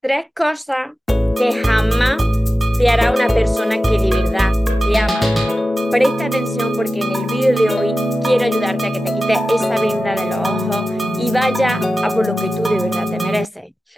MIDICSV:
0, 0, Header, 1, 5, 480
1, 0, Start_track
1, 0, Key_signature, 3, "major"
1, 0, Tempo, 550459
1, 950, Time_signature, 4, 2, 24, 8
1, 11728, End_track
2, 0, Start_track
2, 0, Title_t, "Tine electric piano"
2, 0, Program_c, 0, 4
2, 943, Note_on_c, 0, 57, 79
2, 947, Note_on_c, 0, 64, 75
2, 950, Note_on_c, 0, 68, 76
2, 953, Note_on_c, 0, 71, 71
2, 956, Note_on_c, 0, 73, 87
2, 1108, Control_c, 0, 64, 127
2, 1717, Note_off_c, 0, 57, 0
2, 1718, Note_off_c, 0, 64, 0
2, 1720, Note_off_c, 0, 68, 0
2, 1722, Note_off_c, 0, 71, 0
2, 1723, Note_off_c, 0, 73, 0
2, 2624, Note_on_c, 0, 57, 83
2, 2627, Note_on_c, 0, 64, 77
2, 2630, Note_on_c, 0, 68, 77
2, 2634, Note_on_c, 0, 71, 79
2, 2637, Note_on_c, 0, 73, 91
2, 2821, Note_off_c, 0, 57, 0
2, 2822, Note_off_c, 0, 64, 0
2, 2824, Note_off_c, 0, 68, 0
2, 2826, Note_off_c, 0, 71, 0
2, 2828, Note_off_c, 0, 73, 0
2, 2864, Note_on_c, 0, 57, 78
2, 2867, Note_on_c, 0, 64, 76
2, 2871, Note_on_c, 0, 68, 74
2, 2874, Note_on_c, 0, 71, 75
2, 2877, Note_on_c, 0, 76, 87
2, 3637, Note_off_c, 0, 57, 0
2, 3639, Note_off_c, 0, 64, 0
2, 3640, Note_off_c, 0, 68, 0
2, 3642, Note_off_c, 0, 71, 0
2, 3644, Note_off_c, 0, 76, 0
2, 4310, Note_on_c, 0, 76, 72
2, 4426, Note_off_c, 0, 76, 0
2, 4435, Note_on_c, 0, 80, 74
2, 4545, Note_on_c, 0, 57, 86
2, 4548, Note_on_c, 0, 64, 78
2, 4551, Note_on_c, 0, 68, 82
2, 4555, Note_on_c, 0, 71, 84
2, 4558, Note_on_c, 0, 73, 99
2, 4563, Control_c, 0, 64, 0
2, 4658, Control_c, 0, 64, 127
2, 4741, Note_off_c, 0, 57, 0
2, 4743, Note_off_c, 0, 64, 0
2, 4744, Note_off_c, 0, 68, 0
2, 4746, Note_off_c, 0, 71, 0
2, 4748, Note_off_c, 0, 73, 0
2, 4765, Note_off_c, 0, 80, 0
2, 4778, Note_on_c, 0, 57, 70
2, 4784, Note_on_c, 0, 64, 66
2, 4791, Note_on_c, 0, 68, 66
2, 4797, Note_on_c, 0, 71, 63
2, 4800, Control_c, 0, 64, 0
2, 4804, Note_on_c, 0, 72, 62
2, 4856, Note_off_c, 0, 72, 0
2, 4861, Note_on_c, 0, 73, 76
2, 4938, Control_c, 0, 64, 127
2, 6669, Note_off_c, 0, 57, 0
2, 6672, Note_off_c, 0, 64, 0
2, 6676, Note_off_c, 0, 68, 0
2, 6679, Note_off_c, 0, 71, 0
2, 6697, Note_on_c, 0, 57, 68
2, 6703, Note_on_c, 0, 64, 63
2, 6710, Note_on_c, 0, 68, 68
2, 6711, Note_off_c, 0, 73, 0
2, 6717, Note_on_c, 0, 71, 67
2, 6723, Note_on_c, 0, 74, 64
2, 6776, Note_off_c, 0, 74, 0
2, 6780, Note_on_c, 0, 76, 76
2, 7899, Note_off_c, 0, 76, 0
2, 7910, Note_on_c, 0, 76, 70
2, 8133, Note_off_c, 0, 76, 0
2, 8149, Note_on_c, 0, 81, 71
2, 8350, Note_off_c, 0, 57, 0
2, 8353, Note_off_c, 0, 64, 0
2, 8357, Note_off_c, 0, 68, 0
2, 8360, Note_off_c, 0, 71, 0
2, 8377, Note_on_c, 0, 57, 73
2, 8383, Note_on_c, 0, 66, 67
2, 8389, Note_on_c, 0, 68, 67
2, 8396, Note_on_c, 0, 73, 67
2, 8403, Control_c, 0, 64, 0
2, 8403, Note_on_c, 0, 76, 78
2, 8574, Control_c, 0, 64, 127
2, 8596, Note_off_c, 0, 81, 0
2, 10268, Note_off_c, 0, 57, 0
2, 10272, Note_off_c, 0, 66, 0
2, 10275, Note_off_c, 0, 68, 0
2, 10278, Note_off_c, 0, 73, 0
2, 10282, Note_off_c, 0, 76, 0
2, 10297, Note_on_c, 0, 57, 69
2, 10304, Note_on_c, 0, 66, 70
2, 10311, Note_on_c, 0, 68, 64
2, 10317, Note_on_c, 0, 73, 67
2, 10324, Note_on_c, 0, 78, 79
2, 11728, Note_off_c, 0, 57, 0
2, 11728, Note_off_c, 0, 66, 0
2, 11728, Note_off_c, 0, 68, 0
2, 11728, Note_off_c, 0, 73, 0
2, 11728, Note_off_c, 0, 78, 0
2, 11728, End_track
3, 0, Start_track
3, 0, Title_t, "Analog synth pad"
3, 0, Program_c, 1, 89
3, 4790, Note_on_c, 1, 49, 68
3, 4790, Note_on_c, 1, 57, 63
3, 4790, Note_on_c, 1, 59, 66
3, 4790, Note_on_c, 1, 68, 78
3, 8355, Note_off_c, 1, 49, 0
3, 8355, Note_off_c, 1, 59, 0
3, 8355, Note_off_c, 1, 68, 0
3, 8389, Note_on_c, 1, 45, 71
3, 8389, Note_on_c, 1, 54, 70
3, 8390, Note_on_c, 1, 52, 67
3, 8390, Note_on_c, 1, 66, 80
3, 10291, Note_off_c, 1, 66, 0
3, 10310, Note_on_c, 1, 68, 81
3, 11728, Note_off_c, 1, 45, 0
3, 11728, Note_off_c, 1, 52, 0
3, 11728, Note_off_c, 1, 54, 0
3, 11728, Note_off_c, 1, 57, 0
3, 11728, Note_off_c, 1, 68, 0
3, 11728, End_track
4, 0, Start_track
4, 0, Title_t, "Analog synth bass"
4, 0, Program_c, 2, 38
4, 950, Note_on_c, 2, 33, 100
4, 1149, Note_off_c, 2, 33, 0
4, 1431, Note_on_c, 2, 33, 91
4, 1829, Note_off_c, 2, 33, 0
4, 1911, Note_on_c, 2, 33, 89
4, 2707, Note_off_c, 2, 33, 0
4, 2870, Note_on_c, 2, 33, 98
4, 3069, Note_off_c, 2, 33, 0
4, 3350, Note_on_c, 2, 33, 90
4, 3748, Note_off_c, 2, 33, 0
4, 3830, Note_on_c, 2, 33, 88
4, 4427, Note_off_c, 2, 33, 0
4, 4550, Note_on_c, 2, 33, 94
4, 4749, Note_off_c, 2, 33, 0
4, 11728, End_track
5, 0, Start_track
5, 0, Title_t, "Drums"
5, 949, Note_on_c, 9, 82, 69
5, 1037, Note_off_c, 9, 82, 0
5, 1189, Note_on_c, 9, 67, 52
5, 1191, Note_on_c, 9, 82, 88
5, 1277, Note_off_c, 9, 67, 0
5, 1279, Note_off_c, 9, 82, 0
5, 1316, Note_on_c, 9, 82, 57
5, 1403, Note_off_c, 9, 82, 0
5, 1431, Note_on_c, 9, 67, 74
5, 1431, Note_on_c, 9, 82, 68
5, 1518, Note_off_c, 9, 67, 0
5, 1518, Note_off_c, 9, 82, 0
5, 1554, Note_on_c, 9, 82, 48
5, 1642, Note_off_c, 9, 82, 0
5, 1668, Note_on_c, 9, 67, 66
5, 1671, Note_on_c, 9, 82, 89
5, 1756, Note_off_c, 9, 67, 0
5, 1758, Note_off_c, 9, 82, 0
5, 1794, Note_on_c, 9, 82, 47
5, 1881, Note_off_c, 9, 82, 0
5, 1910, Note_on_c, 9, 67, 70
5, 1910, Note_on_c, 9, 82, 69
5, 1997, Note_off_c, 9, 67, 0
5, 1997, Note_off_c, 9, 82, 0
5, 2036, Note_on_c, 9, 82, 45
5, 2123, Note_off_c, 9, 82, 0
5, 2148, Note_on_c, 9, 82, 104
5, 2236, Note_off_c, 9, 82, 0
5, 2275, Note_on_c, 9, 82, 53
5, 2276, Note_on_c, 9, 67, 71
5, 2362, Note_off_c, 9, 82, 0
5, 2363, Note_off_c, 9, 67, 0
5, 2391, Note_on_c, 9, 82, 75
5, 2478, Note_off_c, 9, 82, 0
5, 2514, Note_on_c, 9, 82, 51
5, 2515, Note_on_c, 9, 67, 62
5, 2601, Note_off_c, 9, 82, 0
5, 2603, Note_off_c, 9, 67, 0
5, 2629, Note_on_c, 9, 82, 71
5, 2716, Note_off_c, 9, 82, 0
5, 2757, Note_on_c, 9, 67, 69
5, 2758, Note_on_c, 9, 82, 57
5, 2844, Note_off_c, 9, 67, 0
5, 2846, Note_off_c, 9, 82, 0
5, 2870, Note_on_c, 9, 82, 68
5, 2957, Note_off_c, 9, 82, 0
5, 3110, Note_on_c, 9, 67, 52
5, 3111, Note_on_c, 9, 82, 85
5, 3197, Note_off_c, 9, 67, 0
5, 3198, Note_off_c, 9, 82, 0
5, 3236, Note_on_c, 9, 82, 57
5, 3323, Note_off_c, 9, 82, 0
5, 3351, Note_on_c, 9, 67, 72
5, 3351, Note_on_c, 9, 82, 64
5, 3438, Note_off_c, 9, 67, 0
5, 3438, Note_off_c, 9, 82, 0
5, 3474, Note_on_c, 9, 82, 46
5, 3562, Note_off_c, 9, 82, 0
5, 3588, Note_on_c, 9, 37, 83
5, 3589, Note_on_c, 9, 67, 69
5, 3591, Note_on_c, 9, 82, 91
5, 3676, Note_off_c, 9, 37, 0
5, 3676, Note_off_c, 9, 67, 0
5, 3678, Note_off_c, 9, 82, 0
5, 3714, Note_on_c, 9, 82, 51
5, 3802, Note_off_c, 9, 82, 0
5, 3829, Note_on_c, 9, 82, 71
5, 3830, Note_on_c, 9, 67, 70
5, 3917, Note_off_c, 9, 67, 0
5, 3917, Note_off_c, 9, 82, 0
5, 3956, Note_on_c, 9, 82, 45
5, 4043, Note_off_c, 9, 82, 0
5, 4068, Note_on_c, 9, 82, 100
5, 4070, Note_on_c, 9, 37, 87
5, 4155, Note_off_c, 9, 82, 0
5, 4157, Note_off_c, 9, 37, 0
5, 4195, Note_on_c, 9, 82, 54
5, 4196, Note_on_c, 9, 67, 74
5, 4282, Note_off_c, 9, 82, 0
5, 4283, Note_off_c, 9, 67, 0
5, 4310, Note_on_c, 9, 38, 53
5, 4311, Note_on_c, 9, 82, 72
5, 4397, Note_off_c, 9, 38, 0
5, 4399, Note_off_c, 9, 82, 0
5, 4434, Note_on_c, 9, 82, 53
5, 4435, Note_on_c, 9, 38, 61
5, 4436, Note_on_c, 9, 67, 61
5, 4521, Note_off_c, 9, 82, 0
5, 4522, Note_off_c, 9, 38, 0
5, 4523, Note_off_c, 9, 67, 0
5, 4549, Note_on_c, 9, 82, 73
5, 4550, Note_on_c, 9, 38, 81
5, 4636, Note_off_c, 9, 82, 0
5, 4637, Note_off_c, 9, 38, 0
5, 4675, Note_on_c, 9, 38, 82
5, 4676, Note_on_c, 9, 67, 72
5, 4678, Note_on_c, 9, 82, 59
5, 4762, Note_off_c, 9, 38, 0
5, 4763, Note_off_c, 9, 67, 0
5, 4765, Note_off_c, 9, 82, 0
5, 4790, Note_on_c, 9, 82, 65
5, 4877, Note_off_c, 9, 82, 0
5, 5030, Note_on_c, 9, 67, 52
5, 5031, Note_on_c, 9, 82, 83
5, 5117, Note_off_c, 9, 67, 0
5, 5119, Note_off_c, 9, 82, 0
5, 5156, Note_on_c, 9, 82, 54
5, 5243, Note_off_c, 9, 82, 0
5, 5271, Note_on_c, 9, 67, 72
5, 5271, Note_on_c, 9, 77, 70
5, 5271, Note_on_c, 9, 82, 65
5, 5358, Note_off_c, 9, 82, 0
5, 5359, Note_off_c, 9, 67, 0
5, 5359, Note_off_c, 9, 77, 0
5, 5394, Note_on_c, 9, 82, 46
5, 5481, Note_off_c, 9, 82, 0
5, 5509, Note_on_c, 9, 67, 67
5, 5511, Note_on_c, 9, 82, 90
5, 5596, Note_off_c, 9, 67, 0
5, 5598, Note_off_c, 9, 82, 0
5, 5634, Note_on_c, 9, 82, 48
5, 5721, Note_off_c, 9, 82, 0
5, 5750, Note_on_c, 9, 82, 69
5, 5751, Note_on_c, 9, 67, 67
5, 5837, Note_off_c, 9, 82, 0
5, 5838, Note_off_c, 9, 67, 0
5, 5876, Note_on_c, 9, 82, 43
5, 5963, Note_off_c, 9, 82, 0
5, 5988, Note_on_c, 9, 82, 99
5, 6076, Note_off_c, 9, 82, 0
5, 6115, Note_on_c, 9, 82, 53
5, 6116, Note_on_c, 9, 67, 71
5, 6202, Note_off_c, 9, 82, 0
5, 6203, Note_off_c, 9, 67, 0
5, 6231, Note_on_c, 9, 82, 72
5, 6232, Note_on_c, 9, 77, 69
5, 6318, Note_off_c, 9, 82, 0
5, 6319, Note_off_c, 9, 77, 0
5, 6354, Note_on_c, 9, 82, 53
5, 6356, Note_on_c, 9, 67, 58
5, 6441, Note_off_c, 9, 82, 0
5, 6443, Note_off_c, 9, 67, 0
5, 6469, Note_on_c, 9, 82, 74
5, 6556, Note_off_c, 9, 82, 0
5, 6597, Note_on_c, 9, 67, 71
5, 6598, Note_on_c, 9, 82, 55
5, 6684, Note_off_c, 9, 67, 0
5, 6685, Note_off_c, 9, 82, 0
5, 6710, Note_on_c, 9, 82, 67
5, 6797, Note_off_c, 9, 82, 0
5, 6950, Note_on_c, 9, 67, 52
5, 6952, Note_on_c, 9, 82, 86
5, 7037, Note_off_c, 9, 67, 0
5, 7039, Note_off_c, 9, 82, 0
5, 7075, Note_on_c, 9, 82, 57
5, 7163, Note_off_c, 9, 82, 0
5, 7191, Note_on_c, 9, 82, 63
5, 7192, Note_on_c, 9, 67, 74
5, 7192, Note_on_c, 9, 77, 74
5, 7278, Note_off_c, 9, 82, 0
5, 7279, Note_off_c, 9, 67, 0
5, 7279, Note_off_c, 9, 77, 0
5, 7314, Note_on_c, 9, 82, 46
5, 7401, Note_off_c, 9, 82, 0
5, 7428, Note_on_c, 9, 67, 64
5, 7430, Note_on_c, 9, 82, 86
5, 7516, Note_off_c, 9, 67, 0
5, 7517, Note_off_c, 9, 82, 0
5, 7554, Note_on_c, 9, 82, 46
5, 7641, Note_off_c, 9, 82, 0
5, 7669, Note_on_c, 9, 82, 67
5, 7670, Note_on_c, 9, 67, 69
5, 7757, Note_off_c, 9, 67, 0
5, 7757, Note_off_c, 9, 82, 0
5, 7796, Note_on_c, 9, 82, 43
5, 7883, Note_off_c, 9, 82, 0
5, 7908, Note_on_c, 9, 82, 101
5, 7995, Note_off_c, 9, 82, 0
5, 8035, Note_on_c, 9, 67, 68
5, 8035, Note_on_c, 9, 82, 52
5, 8122, Note_off_c, 9, 82, 0
5, 8123, Note_off_c, 9, 67, 0
5, 8151, Note_on_c, 9, 82, 74
5, 8152, Note_on_c, 9, 77, 66
5, 8238, Note_off_c, 9, 82, 0
5, 8239, Note_off_c, 9, 77, 0
5, 8274, Note_on_c, 9, 82, 50
5, 8276, Note_on_c, 9, 67, 63
5, 8361, Note_off_c, 9, 82, 0
5, 8363, Note_off_c, 9, 67, 0
5, 8389, Note_on_c, 9, 82, 71
5, 8476, Note_off_c, 9, 82, 0
5, 8516, Note_on_c, 9, 67, 73
5, 8518, Note_on_c, 9, 82, 58
5, 8603, Note_off_c, 9, 67, 0
5, 8606, Note_off_c, 9, 82, 0
5, 8630, Note_on_c, 9, 82, 63
5, 8717, Note_off_c, 9, 82, 0
5, 8870, Note_on_c, 9, 67, 52
5, 8871, Note_on_c, 9, 82, 88
5, 8957, Note_off_c, 9, 67, 0
5, 8959, Note_off_c, 9, 82, 0
5, 8995, Note_on_c, 9, 82, 55
5, 9082, Note_off_c, 9, 82, 0
5, 9111, Note_on_c, 9, 67, 73
5, 9111, Note_on_c, 9, 77, 72
5, 9111, Note_on_c, 9, 82, 64
5, 9198, Note_off_c, 9, 67, 0
5, 9198, Note_off_c, 9, 77, 0
5, 9198, Note_off_c, 9, 82, 0
5, 9234, Note_on_c, 9, 82, 47
5, 9321, Note_off_c, 9, 82, 0
5, 9350, Note_on_c, 9, 67, 67
5, 9350, Note_on_c, 9, 82, 90
5, 9437, Note_off_c, 9, 67, 0
5, 9438, Note_off_c, 9, 82, 0
5, 9475, Note_on_c, 9, 82, 47
5, 9562, Note_off_c, 9, 82, 0
5, 9589, Note_on_c, 9, 82, 66
5, 9590, Note_on_c, 9, 67, 69
5, 9677, Note_off_c, 9, 67, 0
5, 9677, Note_off_c, 9, 82, 0
5, 9716, Note_on_c, 9, 82, 44
5, 9803, Note_off_c, 9, 82, 0
5, 9828, Note_on_c, 9, 82, 102
5, 9915, Note_off_c, 9, 82, 0
5, 9955, Note_on_c, 9, 82, 51
5, 9956, Note_on_c, 9, 67, 73
5, 10042, Note_off_c, 9, 82, 0
5, 10043, Note_off_c, 9, 67, 0
5, 10071, Note_on_c, 9, 82, 75
5, 10072, Note_on_c, 9, 77, 70
5, 10158, Note_off_c, 9, 82, 0
5, 10159, Note_off_c, 9, 77, 0
5, 10194, Note_on_c, 9, 82, 52
5, 10196, Note_on_c, 9, 67, 64
5, 10281, Note_off_c, 9, 82, 0
5, 10283, Note_off_c, 9, 67, 0
5, 10308, Note_on_c, 9, 82, 72
5, 10395, Note_off_c, 9, 82, 0
5, 10437, Note_on_c, 9, 67, 69
5, 10438, Note_on_c, 9, 82, 57
5, 10524, Note_off_c, 9, 67, 0
5, 10526, Note_off_c, 9, 82, 0
5, 10550, Note_on_c, 9, 82, 64
5, 10637, Note_off_c, 9, 82, 0
5, 10676, Note_on_c, 9, 82, 55
5, 10763, Note_off_c, 9, 82, 0
5, 10791, Note_on_c, 9, 67, 51
5, 10792, Note_on_c, 9, 82, 85
5, 10878, Note_off_c, 9, 67, 0
5, 10879, Note_off_c, 9, 82, 0
5, 10916, Note_on_c, 9, 82, 54
5, 11003, Note_off_c, 9, 82, 0
5, 11031, Note_on_c, 9, 82, 67
5, 11032, Note_on_c, 9, 67, 73
5, 11032, Note_on_c, 9, 77, 72
5, 11118, Note_off_c, 9, 82, 0
5, 11119, Note_off_c, 9, 67, 0
5, 11119, Note_off_c, 9, 77, 0
5, 11155, Note_on_c, 9, 82, 48
5, 11242, Note_off_c, 9, 82, 0
5, 11269, Note_on_c, 9, 67, 68
5, 11271, Note_on_c, 9, 82, 91
5, 11357, Note_off_c, 9, 67, 0
5, 11358, Note_off_c, 9, 82, 0
5, 11395, Note_on_c, 9, 82, 49
5, 11482, Note_off_c, 9, 82, 0
5, 11510, Note_on_c, 9, 82, 68
5, 11511, Note_on_c, 9, 67, 67
5, 11597, Note_off_c, 9, 82, 0
5, 11598, Note_off_c, 9, 67, 0
5, 11636, Note_on_c, 9, 82, 44
5, 11723, Note_off_c, 9, 82, 0
5, 11728, End_track
0, 0, End_of_file